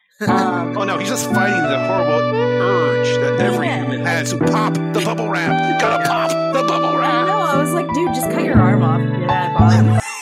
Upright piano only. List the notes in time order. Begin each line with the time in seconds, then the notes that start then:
0.28 B2 D4 F#4 A4 C#6
4.41 E3 D4 G4 B4
7.89 B5
8.07 G5
8.23 E5
8.57 D3 A3 C#5
9.29 A5
9.62 F#5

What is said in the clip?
Um, Oh no, he's just fighting the horrible urge that every Yeah. human has to pop the bubble wrap. Gotta Yeah. pop the bubble I wrap. know. I was like, dude, just cut your arm off if you're that bothered.